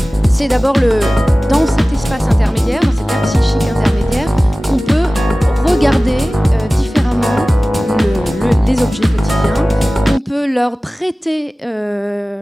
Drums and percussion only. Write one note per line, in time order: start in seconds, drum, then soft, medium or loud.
0.14 shaker soft
0.24 kick loud
0.24 closed hi-hat medium
0.24 high conga medium
0.24 shaker medium
0.39 closed hi-hat medium
0.39 shaker soft
0.50 cross-stick medium
0.50 open hi-hat loud
0.50 shaker loud
0.64 closed hi-hat soft
0.64 high conga medium
0.64 shaker soft
0.76 kick loud
0.76 snare loud
0.76 closed hi-hat medium
0.76 shaker medium
0.90 cross-stick medium
0.90 closed hi-hat medium
0.90 shaker soft
1.01 open hi-hat loud
1.01 muted conga soft
1.01 shaker loud
1.17 cross-stick medium
1.17 high conga loud
1.17 low conga medium
1.17 shaker soft
1.28 kick loud
1.28 closed hi-hat medium
1.28 shaker soft
1.42 closed hi-hat soft
1.42 shaker soft
1.53 open hi-hat loud
1.53 high conga loud
1.53 shaker medium
1.68 cross-stick medium
1.68 shaker soft
1.79 kick loud
1.79 snare loud
1.79 closed hi-hat medium
1.79 shaker medium
1.94 closed hi-hat medium
1.94 muted conga medium
1.94 high conga medium
1.94 shaker soft
2.05 open hi-hat medium
2.05 low conga medium
2.05 shaker loud
2.20 closed hi-hat soft
2.20 shaker soft
2.31 kick loud
2.31 closed hi-hat medium
2.31 high conga medium
2.31 shaker medium
2.46 snare soft
2.46 closed hi-hat medium
2.46 muted conga medium
2.46 shaker soft
2.57 kick medium
2.57 open hi-hat loud
2.57 shaker loud
2.72 closed hi-hat soft
2.72 high conga medium
2.72 shaker soft
2.83 kick loud
2.83 snare loud
2.83 closed hi-hat medium
2.83 shaker medium
2.98 closed hi-hat medium
2.98 shaker soft
3.09 open hi-hat loud
3.09 shaker loud
3.23 cross-stick medium
3.23 high conga loud
3.23 shaker soft
3.35 kick loud
3.35 closed hi-hat medium
3.35 shaker medium
3.49 closed hi-hat soft
3.49 muted conga medium
3.49 shaker soft
3.60 open hi-hat loud
3.60 high conga medium
3.60 low conga medium
3.60 shaker medium
3.75 shaker soft
3.86 kick loud
3.86 snare loud
3.86 closed hi-hat medium
3.86 shaker medium
4.01 closed hi-hat medium
4.01 muted conga medium
4.01 high conga medium
4.01 shaker soft
4.12 open hi-hat loud
4.12 low conga medium
4.12 shaker loud
4.27 shaker soft
4.38 kick loud
4.38 closed hi-hat medium
4.38 high conga loud
4.38 shaker soft
4.53 closed hi-hat medium
4.53 shaker soft
4.64 cross-stick medium
4.64 open hi-hat loud
4.64 shaker medium
4.78 closed hi-hat soft
4.78 high conga medium
4.78 shaker soft
4.89 kick loud
4.89 snare loud
4.89 closed hi-hat medium
4.89 shaker medium
5.04 cross-stick medium
5.04 closed hi-hat medium
5.04 shaker soft
5.15 open hi-hat medium
5.15 muted conga medium
5.15 shaker medium
5.30 cross-stick medium
5.30 high conga loud
5.30 low conga medium
5.30 shaker soft
5.41 kick loud
5.41 closed hi-hat medium
5.41 shaker medium
5.56 closed hi-hat medium
5.56 shaker soft
5.67 open hi-hat loud
5.67 high conga medium
5.67 shaker medium
5.82 shaker soft
5.93 kick loud
5.93 snare loud
5.93 closed hi-hat medium
5.93 shaker medium
6.07 closed hi-hat medium
6.07 muted conga medium
6.07 high conga medium
6.07 shaker soft
6.19 open hi-hat medium
6.19 low conga medium
6.19 shaker medium
6.33 shaker soft
6.45 kick loud
6.45 closed hi-hat medium
6.45 high conga medium
6.45 shaker medium
6.60 closed hi-hat medium
6.60 muted conga medium
6.60 shaker soft
6.71 kick medium
6.71 open hi-hat loud
6.71 shaker medium
6.85 closed hi-hat soft
6.85 high conga medium
6.85 shaker soft
6.96 kick loud
6.96 snare loud
6.96 closed hi-hat medium
6.96 shaker soft
7.11 closed hi-hat medium
7.11 shaker soft
7.23 open hi-hat medium
7.23 shaker medium
7.37 cross-stick medium
7.37 high conga medium
7.37 shaker soft
7.48 kick loud
7.48 closed hi-hat medium
7.48 shaker medium
7.63 closed hi-hat medium
7.63 muted conga medium
7.63 shaker soft
7.74 open hi-hat loud
7.74 high conga medium
7.74 low conga medium
7.74 shaker medium
7.88 shaker soft
8.00 kick loud
8.00 snare loud
8.00 closed hi-hat medium
8.00 shaker medium
8.15 closed hi-hat medium
8.15 muted conga medium
8.15 high conga medium
8.15 shaker soft
8.26 open hi-hat medium
8.26 low conga medium
8.26 shaker medium
8.41 shaker soft
8.51 kick loud
8.51 closed hi-hat medium
8.51 high conga medium
8.51 shaker soft
8.67 closed hi-hat medium
8.67 shaker soft
8.78 cross-stick medium
8.78 open hi-hat loud
8.78 shaker medium
8.92 closed hi-hat soft
8.92 high conga medium
8.92 shaker soft
9.03 kick loud
9.03 snare loud
9.03 closed hi-hat medium
9.03 shaker medium
9.18 cross-stick medium
9.18 closed hi-hat medium
9.18 shaker soft
9.29 open hi-hat medium
9.29 muted conga medium
9.29 shaker medium
9.44 cross-stick medium
9.44 high conga medium
9.44 low conga medium
9.44 shaker soft
9.55 closed hi-hat medium
9.55 shaker soft
9.70 closed hi-hat medium
9.70 muted conga medium
9.70 shaker soft
9.81 open hi-hat loud
9.81 high conga loud
9.81 low conga medium
9.81 shaker medium
9.95 cross-stick medium
9.95 closed hi-hat soft
9.95 shaker soft
10.07 snare loud
10.07 closed hi-hat medium
10.07 shaker soft